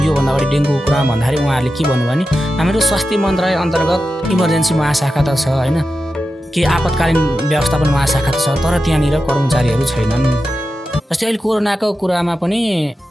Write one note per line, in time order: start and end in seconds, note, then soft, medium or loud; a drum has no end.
0.00 0.59 G1 medium
0.00 0.85 G3 medium
0.00 0.21 D4 soft
0.00 0.14 G4 medium
0.00 0.21 G4 soft
0.00 0.21 B4 medium
0.00 0.16 C#5 medium
0.16 0.38 G4 medium
0.16 0.38 B4 medium
0.39 1.16 D4 soft
0.39 1.16 G4 soft
0.39 0.62 B4 medium
0.39 1.17 B4 soft
0.39 0.63 D5 medium
0.39 darbuka tek medium
0.64 0.86 B4 medium
0.64 0.86 D5 medium
0.64 darbuka tek soft
0.87 1.88 D2 medium
0.87 1.81 D3 medium
0.87 1.33 B4 medium
0.87 1.32 E5 loud
0.87 darbuka dum medium
1.35 1.83 D4 soft
1.35 1.83 G4 soft
1.35 1.80 B4 medium
1.35 1.83 B4 medium
1.35 1.81 D5 medium
1.35 darbuka tek medium
1.83 2.22 D4 soft
1.83 2.22 G4 soft
1.83 2.22 B4 medium
1.83 2.22 C#5 medium
1.83 2.22 E5 medium
1.83 darbuka tek medium
2.08 darbuka tek soft
2.25 2.31 C#5 medium
2.25 2.32 E5 medium
2.31 2.99 A1 loud
2.31 3.25 A3 medium
2.31 2.77 A4 medium
2.31 2.77 D5 loud
2.31 darbuka dum loud
2.78 3.56 E4 soft
2.78 3.56 A4 soft
2.78 3.72 A4 medium
2.78 3.56 C#5 medium
2.78 3.72 C#5 medium
2.78 darbuka tek medium
3.26 3.94 E2 medium
3.26 4.20 E3 medium
3.26 darbuka tek medium
3.75 4.52 E4 soft
3.75 4.20 G4 medium
3.75 4.52 A4 soft
3.75 4.25 B4 medium
3.75 4.52 C#5 medium
3.75 darbuka tek medium
4.00 darbuka tek soft
4.23 4.90 A1 loud
4.23 5.16 A3 medium
4.23 4.30 E4 medium
4.23 4.30 A4 medium
4.23 darbuka tek medium
4.30 4.37 G4 medium
4.30 4.37 B4 medium
4.38 6.11 E4 medium
4.38 6.12 A4 medium
4.71 5.48 E4 soft
4.71 5.48 A4 soft
4.71 5.49 C#5 medium
4.71 darbuka tek medium
4.95 darbuka tek soft
5.19 6.20 E2 loud
5.19 6.12 E3 medium
5.19 darbuka dum loud
5.68 6.14 E4 soft
5.68 6.15 A4 soft
5.68 6.15 C#5 medium
5.68 darbuka tek medium
6.15 6.53 E4 soft
6.15 6.54 A4 soft
6.15 6.54 C#5 medium
6.15 darbuka tek medium
6.39 darbuka tek soft
6.63 7.30 E1 medium
6.63 7.56 E3 medium
6.63 6.70 G#4 medium
6.63 6.69 B4 medium
6.63 darbuka dum medium
6.68 6.74 F#4 medium
6.68 6.75 A4 medium
6.76 6.87 G4 medium
6.76 6.88 B4 medium
6.88 7.10 F#4 medium
6.88 7.10 A4 medium
7.10 7.88 E4 soft
7.10 7.34 G4 medium
7.10 7.88 G#4 soft
7.10 7.88 B4 medium
7.10 darbuka tek medium
7.15 7.37 B4 medium
7.36 7.58 A4 medium
7.36 7.59 C#5 medium
7.58 8.26 B1 medium
7.58 8.52 B2 medium
7.58 7.82 B4 medium
7.58 7.82 D5 loud
7.58 darbuka tek medium
7.83 8.05 A4 medium
7.83 8.08 C#5 medium
8.06 8.84 E4 soft
8.06 8.84 G#4 soft
8.06 8.29 A4 medium
8.06 8.84 B4 medium
8.06 8.30 C#5 medium
8.06 darbuka tek medium
8.31 8.53 B4 medium
8.31 8.56 D5 loud
8.31 darbuka tek soft
8.54 9.22 E1 medium
8.54 9.48 E3 medium
8.54 9.22 G#4 medium
8.54 9.23 C#5 medium
8.54 darbuka tek medium
9.03 9.80 E4 soft
9.03 9.80 G#4 soft
9.03 9.80 B4 medium
9.27 9.49 G4 medium
9.27 9.50 B4 medium
9.27 darbuka tek soft
9.51 10.51 B1 medium
9.51 10.44 B2 medium
9.51 10.43 B4 medium
9.51 9.58 D5 medium
9.51 darbuka dum loud
9.60 9.66 D5 medium
9.68 9.71 D5 medium
9.73 9.80 D5 medium
9.81 9.86 D5 medium
9.87 9.94 D5 soft
9.96 10.46 E4 medium
9.96 10.47 B4 medium
9.96 10.02 D5 medium
9.96 darbuka tek medium
10.03 10.09 D5 medium
10.11 10.15 D5 medium
10.16 10.23 D5 medium
10.24 10.30 D5 medium
10.32 10.39 D5 medium
10.45 10.85 E4 soft
10.45 10.85 A4 medium
10.45 10.86 B4 soft
10.45 10.85 C#5 medium
10.45 darbuka tek medium
10.71 darbuka tek soft
10.86 10.94 C#5 medium
10.86 10.93 E5 medium
10.93 11.01 A1 loud
10.93 11.01 A3 medium
10.93 11.01 A4 medium
10.93 11.01 D5 medium
10.93 darbuka dum medium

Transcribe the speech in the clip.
योभन्दा अगाडि डेङ्गुको कुरा भन्दाखेरि उहाँहरूले के भन्नुभयो भने हाम्रो स्वास्थ्य मन्त्रालय अन्तर्गत इमर्जेन्सी महाशाखा त छ होइन? केही आपतकालीन व्यवस्थापन महाशाखा त छ तर त्यहाँनिर कर्मचारीहरू छैनन्। जस्तै अहिले कोरोनाको कुरामा पनि